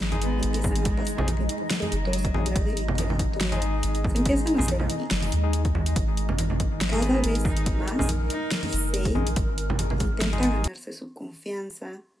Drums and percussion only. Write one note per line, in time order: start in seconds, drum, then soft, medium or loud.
0.00 snare loud
0.00 closed hi-hat medium
0.12 closed hi-hat soft
0.12 high conga medium
0.22 closed hi-hat medium
0.43 closed hi-hat medium
0.54 closed hi-hat soft
0.64 kick loud
0.64 high conga medium
0.76 closed hi-hat medium
0.85 kick loud
0.85 closed hi-hat medium
1.07 closed hi-hat medium
1.18 low conga loud
1.28 closed hi-hat medium
1.28 high conga medium
1.49 closed hi-hat medium
1.70 snare loud
1.70 closed hi-hat medium
1.82 closed hi-hat soft
1.82 high conga medium
1.92 closed hi-hat medium
2.13 closed hi-hat medium
2.25 kick medium
2.25 closed hi-hat soft
2.34 high conga loud
2.46 closed hi-hat medium
2.56 kick loud
2.56 closed hi-hat medium
2.77 closed hi-hat medium
2.88 low conga loud
2.98 closed hi-hat medium
2.98 high conga loud
3.10 low conga medium
3.19 kick medium
3.19 closed hi-hat medium
3.41 snare loud
3.41 closed hi-hat medium
3.52 closed hi-hat soft
3.52 high conga medium
3.62 closed hi-hat medium
3.83 closed hi-hat medium
3.95 closed hi-hat soft
4.04 kick loud
4.04 high conga loud
4.16 closed hi-hat medium
4.25 kick loud
4.25 closed hi-hat medium
4.47 closed hi-hat medium
4.59 low conga medium
4.68 closed hi-hat medium
4.68 high conga loud
4.79 low conga medium
4.90 closed hi-hat medium
5.11 snare loud
5.11 closed hi-hat medium
5.22 closed hi-hat soft
5.22 high conga medium
5.32 closed hi-hat soft
5.53 closed hi-hat medium
5.65 kick medium
5.65 closed hi-hat soft
5.75 high conga loud
5.86 closed hi-hat medium
5.96 kick loud
5.96 closed hi-hat medium
6.17 closed hi-hat soft
6.29 low conga medium
6.39 closed hi-hat medium
6.39 high conga loud
6.50 low conga medium
6.60 kick medium
6.60 closed hi-hat medium
6.81 snare loud
6.81 closed hi-hat medium
6.93 closed hi-hat soft
6.93 high conga medium
7.02 closed hi-hat medium
7.24 closed hi-hat medium
7.35 closed hi-hat soft
7.45 kick loud
7.45 high conga loud
7.57 closed hi-hat medium
7.66 kick loud
7.66 closed hi-hat medium
7.88 closed hi-hat soft
7.99 low conga medium
8.09 closed hi-hat medium
8.09 high conga medium
8.30 closed hi-hat medium
8.51 snare loud
8.51 closed hi-hat medium
8.63 closed hi-hat soft
8.63 high conga medium
8.73 closed hi-hat soft
8.94 closed hi-hat medium
9.05 kick medium
9.05 closed hi-hat soft
9.15 high conga medium
9.27 closed hi-hat medium
9.36 kick loud
9.36 closed hi-hat medium
9.58 closed hi-hat soft
9.70 low conga loud
9.79 closed hi-hat medium
9.79 high conga medium
9.91 low conga medium
10.00 kick medium
10.00 closed hi-hat medium
10.21 snare loud
10.21 closed hi-hat medium
10.33 closed hi-hat soft
10.33 high conga medium
10.43 closed hi-hat medium
10.64 closed hi-hat medium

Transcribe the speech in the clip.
empiezan a pasar tiempo juntos, a hablar de literatura, se empiezan a ser amigos. Cada vez más Issei intenta ganarse su confianza,